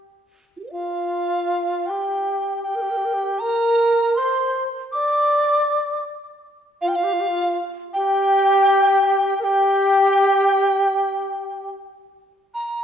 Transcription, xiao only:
0.71 1.91 F4 medium
1.90 2.66 G4 medium
2.67 2.77 G4 medium
2.75 2.83 A#4 medium
2.82 2.92 G4 medium
2.90 2.99 A#4 medium
2.97 3.07 G4 medium
3.05 3.15 A#4 medium
3.14 3.43 G4 medium
3.41 4.19 A#4 medium
4.18 4.68 C5 medium
4.94 6.04 D5 medium
6.82 6.95 F4 medium
6.98 7.05 F4 medium
7.03 7.14 G4 medium
7.13 7.22 F4 medium
7.20 7.29 G4 medium
7.27 7.58 F4 loud
7.95 9.34 G4 loud
9.39 9.46 A#4 medium
9.45 11.75 G4 loud

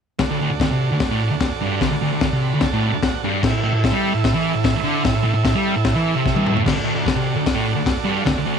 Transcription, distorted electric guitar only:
0.20 0.30 D2 medium
0.31 0.40 D2 medium
0.41 0.50 D2 loud
0.51 0.61 D2 medium
0.62 0.71 D2 medium
0.72 0.91 C3 loud
0.92 1.07 D2 medium
1.11 1.30 A2 loud
1.31 1.47 D2 medium
1.62 1.81 G2 loud
1.82 1.90 D2 medium
1.91 2.01 D2 medium
2.02 2.12 D2 loud
2.13 2.22 D2 medium
2.24 2.33 D2 medium
2.33 2.52 C3 medium
2.54 2.69 D2 medium
2.74 2.93 A2 loud
2.93 3.09 D2 medium
3.24 3.43 G2 loud
3.44 3.52 A2 medium
3.53 3.62 A2 medium
3.63 3.72 A2 loud
3.73 3.83 A2 medium
3.85 3.94 A2 medium
3.92 4.12 G3 loud
4.14 4.30 A2 medium
4.34 4.53 E3 loud
4.54 4.70 A2 medium
4.83 5.03 D3 loud
5.04 5.13 A2 medium
5.14 5.23 A2 medium
5.24 5.32 A2 loud
5.34 5.44 A2 medium
5.45 5.55 A2 medium
5.55 5.74 G3 medium
5.76 5.92 A2 medium
5.95 6.15 E3 loud
6.15 6.35 C3 loud
6.37 6.55 G2 loud
6.56 6.65 A2 loud
6.66 6.75 D2 medium
6.76 6.84 D2 medium
6.85 6.94 D2 loud
6.95 7.05 D2 medium
7.06 7.16 D2 medium
7.16 7.35 C3 loud
7.36 7.52 D2 medium
7.55 7.75 A2 loud
7.75 7.92 D2 medium
8.05 8.25 G2 medium
8.25 8.36 D2 medium
8.38 8.45 D2 medium
8.46 8.56 D2 loud

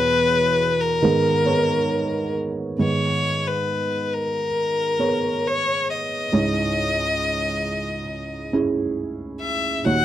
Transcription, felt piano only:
0.00 0.99 E2 medium
0.00 0.99 B2 medium
0.00 0.94 E4 medium
0.00 0.94 G#4 medium
0.00 0.95 C#5 medium
1.02 2.75 G#2 soft
1.02 2.75 D#3 medium
1.02 1.43 B3 medium
1.02 1.44 G#4 medium
1.02 1.45 A#4 medium
1.45 2.72 B3 medium
1.45 2.72 G#4 medium
1.45 2.72 C#5 medium
2.78 6.28 G#2 soft
2.78 6.28 D#3 soft
2.78 4.47 B3 soft
2.78 4.47 G#4 soft
4.99 6.25 B3 soft
4.99 6.26 G#4 soft
4.99 6.26 C#5 medium
6.32 9.82 C#2 soft
6.32 9.82 G#2 soft
6.32 8.00 D#4 medium
6.32 8.00 E4 soft
6.32 8.01 C#5 medium
8.53 9.79 C#4 medium
8.53 9.79 E4 medium
8.53 9.79 G#4 medium
9.84 10.05 D#2 soft
9.84 10.05 A#2 soft
9.84 10.05 D#4 medium
9.84 10.05 F#4 soft
9.84 10.05 C#5 medium

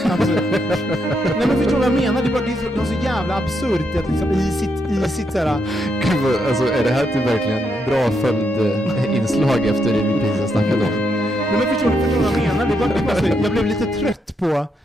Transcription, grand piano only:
0.00 0.14 C#4 soft
0.00 0.14 E4 soft
0.00 0.15 G#4 soft
0.18 1.41 G#2 soft
0.18 1.41 C4 soft
0.18 1.42 D#4 soft
0.18 1.42 G#4 soft
1.45 2.72 C#2 soft
1.45 2.72 A#3 soft
1.45 2.73 F4 soft
1.45 2.73 A#4 soft
2.77 4.05 D#2 soft
2.77 4.05 C4 soft
2.77 4.06 D#4 soft
2.77 4.06 G#4 soft
4.08 5.42 D#2 soft
4.08 5.42 A#3 soft
4.08 5.42 D#4 soft
4.08 5.42 G4 soft
5.46 6.74 G#2 soft
6.79 8.02 C4 soft
6.79 8.02 D#4 soft
6.79 8.02 G#4 soft
8.07 9.25 G#2 soft
9.29 10.49 C#4 soft
9.29 10.50 E4 soft
9.29 10.50 G#4 soft
10.54 11.81 G#2 soft
10.54 11.81 C4 soft
10.54 11.81 D#4 soft
10.54 11.82 G#4 soft
11.85 13.21 D#2 soft
11.85 13.21 A#3 soft
11.85 13.22 D#4 soft
11.85 13.22 G4 soft
13.26 14.12 G#2 soft

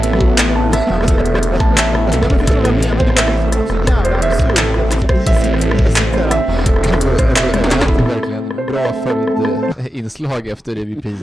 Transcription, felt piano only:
0.00 0.03 A4 medium
0.00 0.20 A4 medium
0.00 0.73 E5 loud
0.00 0.56 A5 medium
0.56 0.72 A5 medium
0.73 1.07 E5 loud
1.08 1.25 A4 medium
1.60 1.77 A5 medium
1.78 2.11 E5 medium
2.13 2.29 A4 medium
2.48 2.64 A4 medium
3.00 3.17 C5 medium
3.17 3.51 E5 loud
3.52 3.69 A4 medium
4.05 4.21 C5 medium
4.22 4.55 E5 loud
4.57 4.74 A4 medium
5.09 5.26 C5 medium
5.27 5.60 E5 loud
5.62 5.78 A4 medium
6.14 6.31 C5 medium
6.31 6.65 E5 loud
6.66 6.83 A4 medium
7.19 7.35 C5 medium
7.36 7.52 E5 loud
7.71 7.87 A3 medium
7.88 8.04 E4 medium
8.06 8.22 A4 medium
8.58 8.75 C5 medium
8.75 9.09 E5 medium
9.10 9.27 A4 medium
9.63 9.72 C5 medium

